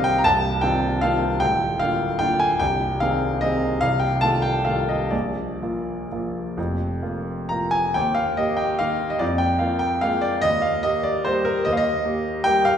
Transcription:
Already playing: C1 C2 D#3 C4 G4 D#5 F5 G5
0.04 G5
0.18 A#5
0.24 C1 C2 A5
0.61 D#3 C4 F4 G5
1.01 D#3 C4 F4 F5
1.40 D1 D2 G5
1.80 D3 A#3 F4 F5
2.19 D3 A#3 F4 G5
2.40 G#5
2.60 C1 C2 G5
3.00 D#3 C4 G#4 F5
3.41 D#3 C4 G#4 D#5
3.81 C1 C2 F5
4.00 G5
4.21 D#3 A3 F4 A5
4.42 G5
4.65 D#3 A3 F4 F5
4.89 D#5
5.11 A#1 A#2 D5
5.62 F3 A#3 F4
6.12 F3 A#3 F4
6.57 F1 F2
7.02 F3 A#3 F4
7.49 F3 A#3 F4 A#5
7.71 G#5
7.94 D#2 G5
8.15 F5
8.37 A#3 G4 D#5
8.57 G5
8.79 D#3 A#3 G4 F5
9.10 D#5
9.19 F2 D5
9.38 G5
9.59 A#3 F4 F5
9.79 G5
10.01 G#3 A#3 F4 F5
10.21 D5
10.42 D#2 D#5
10.62 F5
10.83 A#3 G4 D#5
11.03 D5
11.25 G3 A#3 G4 C5
11.45 A#4
11.65 D#2 D#5
11.73 F5
11.77 D#5
12.05 A#3 G4
12.44 G3 A#3 G4 G5
12.65 F5

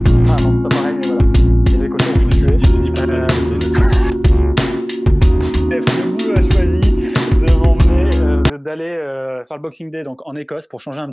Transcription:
0.04 A#1 G#3 C4 C#4 F4, kick, closed hi-hat
0.25 snare
0.36 A#1 G#3 C4 C#4 F4, closed hi-hat
0.71 snare, closed hi-hat
1.01 G#3 C4 C#4 F4, closed hi-hat
1.20 G#1, kick
1.34 A#1, kick, closed hi-hat
1.66 kick, closed hi-hat
1.99 snare, closed hi-hat
2.16 kick
2.31 D2, kick, closed hi-hat
2.48 kick
2.62 D#2 A#3 C#4 F4 F#4, kick, closed hi-hat
2.94 A#3 C#4 F4 F#4, closed hi-hat
3.29 snare, closed hi-hat
3.58 A#3 C#4 F4 F#4, closed hi-hat
3.78 C#2, kick
3.92 kick, closed hi-hat
4.24 C#2, kick, closed hi-hat
4.57 snare, closed hi-hat
4.89 closed hi-hat
5.06 D2, kick
5.21 D#2 A#3 C#4 D#4 F#4, kick, closed hi-hat
5.41 snare
5.52 D#2 A#3 C4 D#4 F#4, closed hi-hat
5.59 C#4
5.87 snare, closed hi-hat
6.16 A#3 C#4 D#4 F4, closed hi-hat
6.26 F#4
6.36 C#2, kick
6.51 D#2, kick, closed hi-hat
6.83 kick, closed hi-hat
7.15 snare, closed hi-hat
7.32 kick
7.48 C2, kick, closed hi-hat
7.64 kick
7.77 C#2 G#3 C4 D#4 F4, kick, closed hi-hat
8.10 G#3 C4 D#4 F4, closed hi-hat
8.45 snare, closed hi-hat

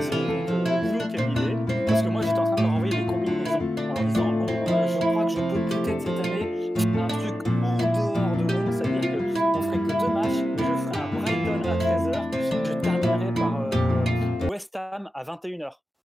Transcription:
Already playing: C3 C4 D4 G4 A4
0.12 E3 F4
0.28 C4 A4
0.47 F3
0.66 E4
0.81 A3 C4 E4
1.00 D4
1.17 A#2 C3 C4
1.34 A3 C4 D4 E4
1.67 G3 C4 C#4 E4
1.87 A2 E4
2.20 G3 C#4 E4
2.57 A2 G4
2.75 G3 C#4 E4
2.91 F4
3.07 A3 C4 F4
3.27 D3
3.45 E4
3.60 A3 C4 F4
3.77 D4
3.96 A2 C4
4.15 A3 C4 D4 F4
4.47 A3 C4 E4
4.67 F3 E4
5.00 A3 C4 E4
5.36 C3 F3
5.54 A3 C4 E4
5.71 G4
5.86 C4 D4 A4
6.06 F3
6.24 F4
6.40 C4 D4 A4
6.75 A2 F3
6.93 C4 D4 A4
7.09 D4
7.45 A#2 F3 C4 D4
7.79 F3 C4 D4 E4
8.14 A#2 F3
8.33 F3 C4 D4
8.49 G4
8.66 G3 A#3 E4
8.85 C3
9.03 F4
9.19 G3 A#3 E4
9.35 E4
9.54 G2 G3
9.74 G3 A#3 E4
9.89 E4
10.06 G3 A#3 E4
10.25 C3
10.58 C3 G3 A#3 E4
10.93 G2 D3 G4
11.12 G3 A#3 E4
11.26 E3 F4
11.43 A3 C4
11.63 F2 F3
11.80 E4
11.98 E3 A3 C4
12.13 D4
12.33 C3 C4
12.51 E3 A3 C4 D4
12.82 F3 A3 C4 D4
13.02 A#2 E4
13.35 F3 A3 D4 E4
13.71 F2 A#2 G4
13.89 F3 A3 D4
14.06 F4
14.20 A3 C4
14.40 F2

